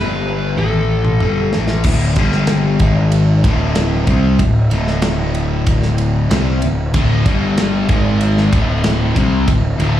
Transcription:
Already playing: G1 G2 D3 G3 B4
0.57 A1 A2 E3 A3 A4, high tom
0.73 high tom
1.05 mid tom
1.20 G1 G2 D3 G3, mid tom
1.53 A1 A2 E3 A3, snare
1.68 snare
1.84 D1 D2 A2 D3, kick, crash
2.16 G1 G2 D3 G3, kick, ride
2.32 snare
2.47 snare, ride
2.79 G#1 G#2 D#3, kick, ride
2.84 G#3
3.12 ride
3.44 D1 D2 A2 D3, kick, ride
3.75 snare, ride
4.07 C2 C3 G3 C4, kick, ride
4.39 D1 D2 A2, kick, ride
4.71 D1 D2 A2 D3, ride
4.87 snare
5.02 snare, ride
5.35 ride
5.67 kick, ride
5.83 snare
5.98 ride
6.31 C2 C3 G3 C4, snare, ride
6.62 D1 D2 A2, ride
6.94 D1 D2 A2 D3, kick, ride
7.25 G1 G2 D3 G3, kick, ride
7.58 snare, ride
7.89 G#1 G#2 D#3 G#3, kick, ride
8.21 ride
8.38 snare
8.52 D1 D2 A2 D3, kick, ride
8.84 snare, ride
9.15 C2 C3 G3 C4, kick, ride
9.47 D1 D2 A2, kick, ride
9.78 D1 D2 A2 D3, ride

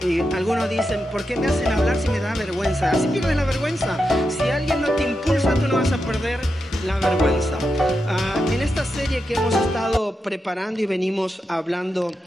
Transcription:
Already playing: D2
0.01 hi-hat pedal, ride
0.19 E3 A3 D4 F#4
0.30 F#2, kick, ride
0.50 F#5
0.60 D5, hi-hat pedal, ride
0.78 E5, ride
0.89 B1 D#5, kick, ride
1.18 hi-hat pedal, ride
1.36 E3 A3 D4 F#4, ride
1.48 E2 D5, kick, snare, ride
1.65 E5, muted upright bass stroke, kick, ride
1.76 D2 E3 A3 D4 F#4 D5, hi-hat pedal
1.94 ride
2.06 G2 B4, kick, ride
2.35 E2, kick, hi-hat pedal, ride
2.53 ride
2.64 C#2 E5, kick, ride
2.82 F#5
2.92 B1 C#3 F#3 B3 D#4 E5, kick, hi-hat pedal, ride
3.22 F#1 C#5, kick, ride
3.51 A#1, kick, hi-hat pedal, ride
3.69 ride
3.80 B1 E5, kick, ride
3.99 F#5
4.09 D2 E3 A3 D4 F#4 E5, kick, hi-hat pedal, ride
4.39 C2 D5, kick, ride
4.68 D2 E4 E5, kick, hi-hat pedal, ride
4.85 D4 G4 B4 D5, muted upright bass stroke, ride
4.97 E2, kick, ride
5.26 G2 C#4 C#5, kick, hi-hat pedal, ride
5.44 C#3 F#3 B3 E4 G4 B4 E5, kick, ride
5.55 A2, ride
5.72 C#3 F#3 B3 E4
5.85 F#2, kick, hi-hat pedal, ride
5.94 E2
6.02 C#2, ride
6.14 D2, kick, ride
6.43 D#2, kick, hi-hat pedal, ride
6.61 ride
6.72 E2, kick, snare, ride
6.90 kick
7.01 F#2 F#4 B4 D5 F#5, kick, hi-hat pedal, ride
7.19 E3 A3 D4 E4 F#4 A4 C5 E5, kick, ride
7.30 D2
7.59 C2 D4 F#4 A4 D5, kick, hi-hat pedal, ride
7.78 F#4 C5 D5 F#5, ride
7.89 A1, kick, ride
8.18 F#1, kick, hi-hat pedal, ride
8.34 E3 A3 D4 F#4, muted upright bass stroke, ride
8.47 G1, kick, snare, ride
8.65 kick
8.76 B1, kick, hi-hat pedal, ride
8.94 snare, ride
9.05 D2, kick, ride
9.34 F#2 A4 A5, kick, hi-hat pedal, ride
9.51 G3 C4 F4 G4 A4 G5, snare, ride
9.64 F2
9.93 D#2 F5, kick, hi-hat pedal, ride

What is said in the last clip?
Y algunos dicen, ¿por qué me hacen hablar si me da vergüenza? Así pierdes la vergüenza. Si alguien no te impulsa, tú no vas a perder la vergüenza. Uh, en esta serie que hemos estado preparando y venimos hablando